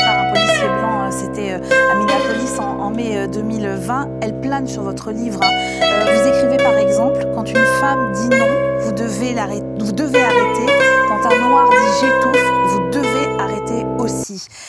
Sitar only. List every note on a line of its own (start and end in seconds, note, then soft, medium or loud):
0.00 0.35 F#5 loud
0.35 0.50 E5 medium
0.49 1.70 C5 medium
1.71 2.10 C5 medium
2.08 3.23 C4 medium
5.42 5.81 F#5 medium
5.81 5.99 E5 medium
6.00 6.07 E5 medium
6.07 6.58 C#5 medium
6.59 7.54 C#5 medium
7.55 8.31 C5 medium
8.31 8.42 C5 medium
8.42 9.30 C#5 medium
10.14 10.29 B4 medium
10.30 10.67 A4 medium
10.67 10.79 C#5 medium
10.80 11.30 C5 medium
11.30 11.71 B4 medium
11.71 12.02 C#5 medium
12.03 12.33 C5 medium
12.34 13.03 B4 medium
13.03 14.23 A4 medium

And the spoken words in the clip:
par un policier blanc, euh, c'était à Minneapolis en, mai euh, 2020. Elle plane sur votre livre. hein. Vous écrivez par exemple, quand une femme dit non, vous devez, arrêter. Quand un noir dit j'étouffe, vous devez arrêter aussi.